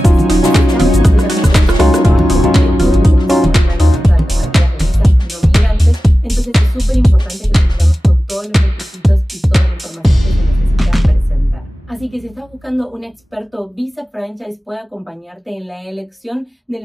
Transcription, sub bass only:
X:1
M:4/4
L:1/16
Q:"Swing 16ths" 1/4=120
K:Ebm
V:1 name="Sub bass" clef=bass
E,,, z E,,, z3 E,,, A,,, B,,, z2 E,,,3 D,, z | E,,, z E,,, z3 E,,, A,,, B,,, z2 E,,,3 E,, z | E,,, z E,,, z3 E,,, A,,, B,,, z2 E,,,3 E,, z | E,,, z E,,, z3 E,,, A,,, B,,, z2 E,,,3 E,, z |
z16 | E,,,12 z4 | z16 |]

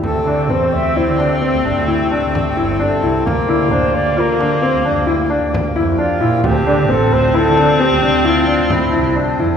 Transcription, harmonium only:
X:1
M:7/4
L:1/8
Q:1/4=132
K:Dm
V:1 name="Harmonium"
G12- G2- | G12- G2 | F,12- F,2 |]
V:2 name="Harmonium" clef=bass
[C,A,]12- [C,A,]2 | [F,B,]12- [F,B,]2 | [D,C]12- [D,C]2 |]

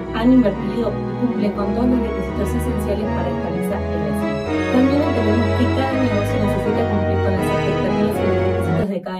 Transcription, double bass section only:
X:1
M:6/8
L:1/8
Q:3/8=82
K:B
V:1 name="Double bass section" clef=bass
B,,,3 B,,,3 | C,,3 D,,3 | E,,3 E,,3 | F,,,6 |
G,,,3 F,,,3 | E,,,3 F,,,3 |]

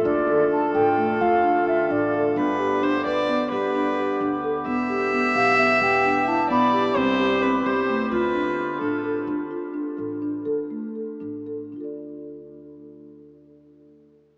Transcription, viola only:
X:1
M:5/8
L:1/8
Q:1/4=130
K:Ddor
V:1 name="Viola"
A4- A- | A4- A | B2 c d2 | B4 z |
e4- e- | e3 d2 | c2 B c2 | B3 A2 |
z4 z | z4 z | z4 z | z4 z |]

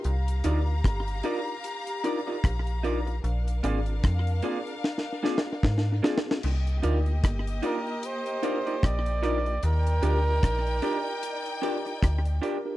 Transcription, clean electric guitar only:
X:1
M:4/4
L:1/16
Q:"Swing 16ths" 1/4=75
K:Cm
V:1 name="Clean electric guitar"
z2 [EFBd] z3 [EFBd] z3 [EFBd] [EFBd] z2 [EFBd] z | z2 [B,FAd] z3 [B,FAd] z3 [B,FAd] z3 [B,FAd] z | z2 [EFBd] z3 [EFBd] z3 [EFBd] [EFBd] z2 [EFBd] z | z2 [DGBd] z3 [DGBd] z3 [DGBd] z3 [DGBd] z |]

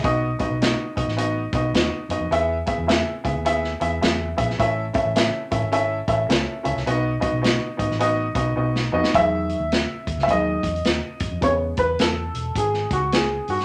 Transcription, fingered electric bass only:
X:1
M:4/4
L:1/16
Q:"Swing" 1/4=105
K:E
V:1 name="Fingered electric bass" clef=bass
B,,,2 z B,,,2 z B,,, A,,,3 B,,,2 D,, z F,, =F,, | E,,2 z E,,2 z C,, D,,3 E,,2 E,,2 ^A,,,2 | A,,,2 z A,,,2 z A,,, G,,,3 A,,,2 C,, z C,, =C,, | B,,,2 z B,,,2 z G,,, A,,,3 B,,,2 B,,,2 =F,, z |
E,,3 D,,2 z D,, C,, D,,2 E,,2 D,, z F,, =F,, | E,,2 E,,2 E,,2 E,,,2 G,,,2 C,,4 =G,,2 |]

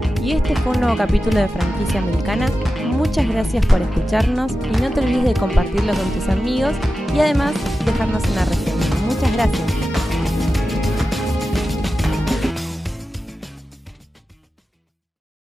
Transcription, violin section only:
X:1
M:4/4
L:1/8
Q:1/4=115
K:Ab
V:1 name="Violin section"
z2 A A A2 B2 | c4 z4 | z2 G G G2 B2 | z2 G G G2 B2 |
z2 A A2 B2 A- | A6 B2 |]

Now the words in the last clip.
Y este fue un nuevo capítulo de Franquicia Americana. Muchas gracias por escucharnos y no te olvides de compartirlo con tus amigos y además dejarnos una reseña. Muchas gracias.